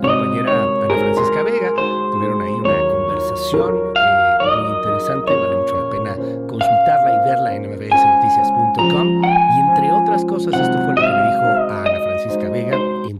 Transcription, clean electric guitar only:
0.04 0.45 D#5 medium
0.48 0.93 C#5 medium
0.90 1.74 A#4 medium
1.78 2.65 C5 medium
2.65 3.95 C#5 medium
3.96 4.40 F5 medium
4.40 5.27 D#5 medium
5.27 6.12 C#5 medium
6.61 7.44 F5 medium
7.92 8.78 G#5 medium
8.79 9.23 A#5 medium
9.23 10.17 G#5 medium
10.53 10.96 F#5 medium
10.97 11.61 F5 medium
11.61 11.86 D#5 medium
11.86 12.68 D#5 medium
12.73 13.08 C5 medium

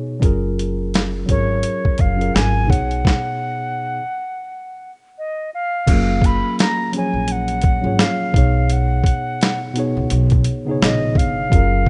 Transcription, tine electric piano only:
0.00 0.25 B2 medium
0.00 0.24 B3 medium
0.00 0.24 D#4 medium
0.00 0.24 G#4 medium
0.00 0.24 C#5 medium
0.20 1.21 F#3 medium
0.20 1.21 C#4 medium
0.20 1.22 F4 medium
0.24 1.23 G#4 medium
0.24 1.23 A#4 medium
1.26 2.11 F#3 medium
1.26 2.12 C#4 medium
1.26 2.12 F4 medium
1.31 2.13 G#4 medium
1.31 2.14 A#4 medium
2.16 2.68 F#3 medium
2.16 2.69 C#4 medium
2.16 2.69 F4 medium
2.20 2.68 G#4 medium
2.20 2.71 A#4 medium
2.65 4.00 B2 medium
2.65 4.01 B3 medium
2.65 4.01 D#4 medium
2.69 4.02 G#4 medium
2.69 4.03 C#5 medium
5.87 6.86 F#3 medium
5.87 6.87 C#4 medium
5.87 6.88 F4 medium
5.91 6.89 A#3 loud
5.91 6.89 G#4 medium
6.92 7.78 F3 medium
6.92 7.76 F#3 medium
6.92 7.77 C#4 medium
6.97 7.79 G#4 medium
6.97 7.79 C#5 medium
7.81 8.33 F#3 medium
7.81 8.33 C#4 medium
7.81 8.34 F4 medium
7.85 8.35 G#4 medium
7.85 8.36 C#5 medium
8.33 9.66 B2 medium
8.33 9.67 B3 medium
8.33 9.67 D#4 medium
8.37 9.68 G#4 medium
8.37 9.69 C#5 medium
9.74 10.58 B2 medium
9.74 10.59 B3 medium
9.74 10.60 D#4 medium
9.78 10.60 G#4 medium
9.78 10.61 C#5 loud
10.65 11.46 C#3 medium
10.65 11.47 B3 medium
10.65 11.48 D#4 medium
10.65 11.48 G#4 medium
10.71 11.49 C#5 medium
11.49 11.90 F#3 medium
11.49 11.90 C#4 medium
11.49 11.90 F4 medium
11.49 11.90 G#4 medium
11.55 11.90 A#4 loud

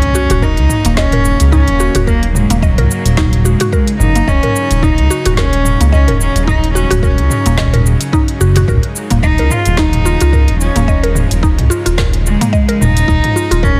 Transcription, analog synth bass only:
0.30 0.59 D#1 medium
0.57 0.67 C#2 medium
0.85 1.35 D#1 loud
1.40 1.69 C#2 medium
1.68 1.89 D#1 medium
1.95 2.45 D#1 loud
2.50 2.79 D#1 medium
2.78 2.87 C#2 loud
3.05 3.55 D#1 loud
4.00 4.23 F#1 loud
4.28 4.40 D#1 medium
4.71 5.00 D#1 medium
4.98 5.08 C#2 medium
5.26 5.76 D#1 loud
5.80 6.09 C#2 loud
6.08 6.29 D#1 medium
6.35 6.85 D#1 medium
6.91 7.20 D#1 medium
7.19 7.28 C#2 medium
7.46 7.96 D#1 loud
8.40 8.63 F#1 loud
8.68 8.80 D#1 loud
9.11 9.40 D#1 medium
9.39 9.48 C#2 medium
9.66 10.16 D#1 loud
10.21 10.50 C#2 loud
10.48 10.70 D#1 medium
10.76 11.26 D#1 loud
11.31 11.61 D#1 loud
11.59 11.68 C#2 medium
11.86 12.36 D#1 loud
12.81 13.04 D#1 loud
13.08 13.21 D#1 loud
13.51 13.80 D#1 loud

